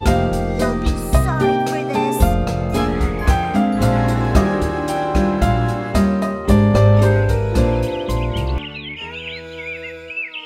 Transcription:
<<
  \new Staff \with { instrumentName = "Grand piano" } { \time 4/4 \key bes \major \tempo 4 = 112 f''4 ees''4 ees''8 g''4 a''8 | f''4 aes''4 g''8 f''8 f''4 | ees''4 g''4 f''4 ees''8 ees''8 | d''8 d''8 c''8 bes'2 r8 | }
  \new Staff \with { instrumentName = "Tine electric piano" } { \time 4/4 \key bes \major << { r1 | r1 | r1 | r2. c'''4 | } \\ { <g' bes' c'' ees''>1 | <aes' c'' d'' f''>2. <aes' c'' d'' f''>4 | <g' bes' f'' d'''>2. <g' bes' des'' f''>4 | <g' bes' c'' d''>2 <f' c'' d'' a''>2 | } >> }
  \new Staff \with { instrumentName = "Nylon-string guitar" } { \time 4/4 \key bes \major << { <bes ees' g'>4 <bes ees' g'>4 r8 <bes ees' g'>4 <bes d' aes'>8~ | <bes d' aes'>4 <bes d' aes'>4. <aes c' d'>4. | <g f'>4. <g d' f'>4. <g des' f'>8 r8 | <d' g' c''>8 <d' g' c''>8 <d' g' c''>8 r8 <d' c''>4. r8 | } \\ { f2 c2 | f2 f4 r4 | ees2 bes,4 r4 | aes2 bes2 | } >> }
  \new Staff \with { instrumentName = "Harmonium" } { \time 4/4 \key bes \major <ees g'>1 | <d aes'>2. <c d'>4 | f'2. <des f'>4 | <c d'>1 | }
  \new Staff \with { instrumentName = "Harmonium" } { \time 4/4 \key bes \major bes1~ | bes2. aes4 | g2. r4 | bes2 bes2 | }
  \new Staff \with { instrumentName = "Upright bass" } { \clef bass \time 4/4 \key bes \major f,,8 f,,4. c,8 r4. | f,,8 f,,4. f,8 r8 bes,,4 | ees,8 ees,4. bes,,8 r8 ees,4 | aes,,8 aes,,4. bes,,8 r8 bes,,8 c,8 | }
  \new DrumStaff \with { instrumentName = "Drums" } \drummode { \time 4/4 <hh bd ss>8 hh8 hh8 <hh bd ss>8 <hh bd>8 hh8 <hh ss>8 hh8 | <hh bd>8 <hh ss>8 hh8 <hh bd>8 <hh bd ss>8 hh8 hh8 hh8 | <hh bd ss>8 hh8 hh8 <hh bd ss>8 <hh bd>8 hh8 <hh ss>8 hh8 | <hh bd>8 <hh ss>8 hh8 <hh bd>8 <hh bd ss>8 hh8 hh8 hh8 | }
>>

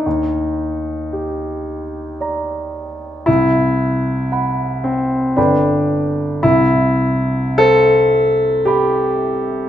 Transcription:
\new Staff \with { instrumentName = "Grand piano" } { \time 3/4 \key c \major \tempo 4 = 56 << { ees,4 g'4 <d'' bes''>4 | c,4 <fis'' b''>4 <g,, a' b' g'' b''>4 | c,4 c''4 <g'' b''>4 | } \\ { ees'2~ ees'8 r8 | e'4. c'8 d'4 | e'4 a'4 g'4 | } >> }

